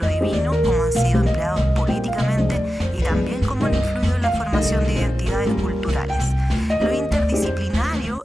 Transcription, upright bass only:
0.01 F2
0.32 D#2
0.63 A#1
0.95 B1
1.26 D#2
1.57 C2
1.87 A#1
2.18 C2
2.49 D2
2.80 F2
3.10 G2
3.41 G#2
3.72 G2
4.02 F2
4.33 D#2
4.65 C2
4.96 A#1
5.26 G#1
5.57 D#2
5.87 C#2
6.19 C2
6.50 D2
6.80 D#2
7.11 D2
7.42 F2
7.73 D#2
8.04 D2

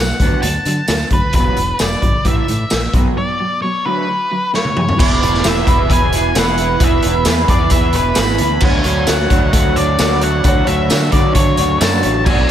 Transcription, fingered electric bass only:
Already playing: B1
0.20 D2
0.43 D2
0.65 D3
0.88 D2
1.11 D2
1.34 E1
1.57 E1
1.81 E1
2.03 G#1
2.25 A1
2.50 A2
2.72 A#1
2.93 B1
4.99 E1
5.22 E1
5.45 E1
5.67 E1
5.90 E1
6.36 E1
6.80 E1
7.04 E1
7.26 E2
7.48 E2
7.71 E2
7.94 E1
8.17 G#1
8.40 D2
8.62 D2
8.85 D2
9.09 D2
9.30 D2
9.53 D2
10.00 D2
10.44 D2
10.67 D2
10.90 D3
11.13 D3
11.35 D3
11.59 D2
11.81 F#2
12.04 A1
12.27 B1

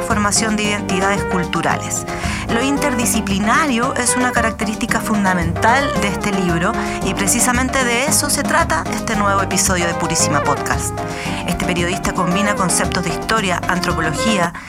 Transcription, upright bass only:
0.10 G#1
0.47 G#1
0.63 G1
1.01 D2
1.16 D2
1.54 D2
1.69 G#1
2.07 G#1
2.22 G#1
2.60 G#1
2.76 G1
3.13 D2
3.29 D2
3.66 D2
3.82 D2
4.20 G1
4.35 F2
4.60 D2
4.88 C2
5.26 G2
5.41 G2
5.79 C2
5.94 D2
6.33 D2
6.48 D2
6.86 G#1
7.01 G1
7.54 D2
7.91 G1
8.07 G#1
8.45 G#1
8.60 G#1
8.98 F#1
9.13 G1
9.66 A#1
10.04 G1
10.19 G#1
10.57 G#1
10.72 G#1
11.10 D2
11.25 G1
11.63 D2
11.79 D2
12.16 D2
12.31 D2
12.57 D2
12.85 B1
13.10 G1
13.37 G1
13.75 G1
13.91 G1
14.28 D#2

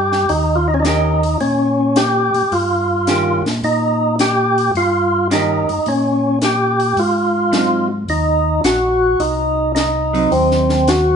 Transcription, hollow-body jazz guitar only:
0.84 D#3 A#3 C#4 G4
3.07 D#3 A#3 C#4 G4
5.30 D#3 A#3 C#4 G4
7.51 F#3 C4 D#4
10.13 F#3 C4 D#4

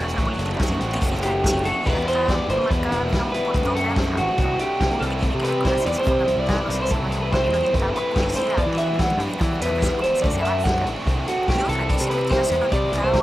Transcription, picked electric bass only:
Already playing: E1
0.17 A1
0.37 F#1
0.69 F#2
0.80 A1
1.02 F#1
1.53 F#1
1.86 E1
1.96 E2
2.48 G1
2.70 E2
2.90 E1
3.01 E1
3.54 D2
3.65 F#2
4.18 A1
4.38 C2
4.80 C2
5.01 C2
5.35 C3
5.86 E2
6.07 C3
6.28 C2
6.37 C2
6.68 C2
6.99 C2
7.52 E2
7.73 G1
8.16 G1
8.57 E2
8.66 E3
9.18 G2
9.41 E3
9.61 E2
9.71 E2
10.24 D2
10.32 F#2
10.85 A1
11.06 C2
11.48 B1
11.68 C2
12.00 C3
12.51 E2
12.72 C3
12.93 C2
13.03 C2

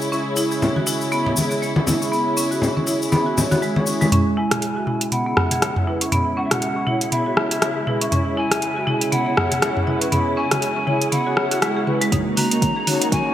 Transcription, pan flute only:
4.37 G#5
5.12 F#5
6.37 F#5
6.45 E5
6.52 F#5
7.12 E5
8.37 G#5
9.12 F#5
10.37 G#5
11.12 F#5
12.37 A#5
13.12 G#5

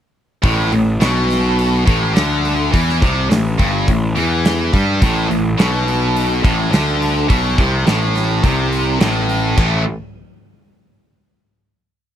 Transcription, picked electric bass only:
0.44 A1
0.73 A1
1.01 B1
1.88 A1
2.17 D2
2.74 E2
3.02 C2
3.31 A1
3.60 G1
3.88 A1
4.17 E2
4.74 G2
5.02 A1
5.30 A1
5.59 B1
6.44 A1
6.73 D2
7.30 B1
7.58 C2
7.87 A1
8.44 C2
9.01 A1
9.58 A1

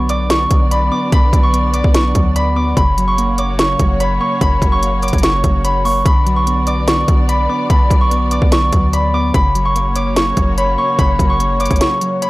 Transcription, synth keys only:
Already playing: D3 F#3 B3
0.10 D5
0.30 D3
0.51 F#3
0.71 D5
0.92 B3
1.12 D3
1.33 F#3
1.53 B3
1.74 D5
1.95 D3
2.15 F#3
2.36 D5
2.56 B3
2.77 C#3
2.98 F#3
3.18 A#3
3.38 C#5
3.59 C#3
3.79 F#3
4.00 C#5
4.21 A#3
4.41 C#3
4.62 F#3
4.82 A#3
5.03 C#5
5.23 C#3
5.44 F#3
5.65 C#5
5.85 A#3
6.06 D3
6.26 F#3
6.47 B3
6.67 D5
6.88 D3
7.08 F#3
7.29 D5
7.49 B3
7.70 D3
7.90 F#3
8.11 B3
8.32 D5
8.52 D3
8.73 F#3
8.93 D5
9.14 B3
9.34 C#3
9.55 F#3
9.76 A#3
9.96 C#5
10.16 C#3
10.37 F#3
10.58 C#5
10.78 A#3
10.99 C#3
11.19 F#3
11.40 A#3
11.60 C#5
11.81 C#3
12.02 F#3
12.22 C#5

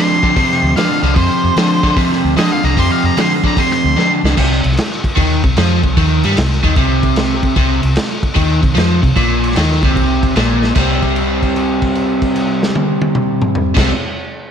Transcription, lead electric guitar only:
Already playing: C6
0.76 F5
1.03 F5
1.15 C5
2.37 D#5
2.52 F5
2.65 A#5
2.79 C6
2.92 F5
3.06 A#5
3.21 C6
3.47 A#5
3.60 C6
3.73 C6

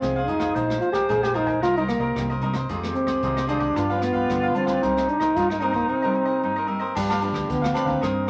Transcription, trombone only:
Already playing: C4
0.28 D#4
0.81 F4
0.92 G4
1.09 G#4
1.23 G4
1.36 D#4
1.63 F4
1.77 D#4
1.88 A#3
2.95 C4
3.48 D4
4.01 B3
4.56 C4
5.09 D4
5.21 D#4
5.36 F4
5.51 D#4
5.63 C4
5.75 A#3
5.91 C4
6.97 G3
7.50 B3
7.76 C4

